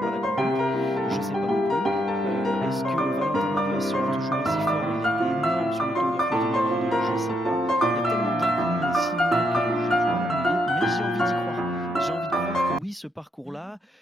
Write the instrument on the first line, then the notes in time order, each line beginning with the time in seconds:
upright piano
0.02 G3 A#3 E4 A#4 A#5
0.23 C5 C6
0.37 C3 G4 G5
0.59 A#4 A#5
0.74 G3 A#3 E4
0.96 A4 A5
1.11 G2
1.34 G4 G5
1.48 G3 A#3 E4 G4 G5
1.70 A#4 A#5
1.85 G2 G4 G5
2.08 A4 A5
2.24 G3 C4 E4
2.45 A#4 A#5
2.61 C3
2.85 C5 C6
2.98 G3 C4 E4 D5 D6
3.21 C5 C6
3.34 G2 A#4 A#5
3.57 D5 D6
3.72 G3 C4 E4
3.94 C5 C6
4.08 C3
4.32 D5 D6
4.45 G#1 G#2 E5 E6
4.67 D5 D6
4.82 A2
5.04 F5 F6
5.20 F3 C4 F4
5.43 E5 E6
5.59 A2
5.80 D5 D6
5.95 F3 C4 F4 C5 C6
6.19 D5 D6
6.32 A2 A4 A5
6.54 C5 C6
6.70 F3 C4 F4
6.91 A#4 A#5
7.08 A2
7.29 A4 A5
7.45 F3 C4 F4 A4 A5
7.69 C5 C6
7.81 A#2 D5 D6
8.05 E5 E6
8.21 F3 D4 F4
8.42 E5 E6
8.58 F2
8.82 F5 F6
8.95 F3 D4 F4 D5 D6
9.18 F5 F6
9.31 A#2 E5 E6
9.55 D5 D6
9.70 F3 D4 F4
9.91 F5 F6
10.07 F2
10.30 E5 E6
10.45 F3 D4 F4 F5 F6
10.68 F#5 F#6
10.81 A#2 G5 G6
11.19 F3 C#4 F4 F5 C#6 F6
11.58 F2
11.95 F3 C#4 F4 E5 E6
12.32 F2 D5 D6
12.55 C5 C6
12.70 F3 A3 F4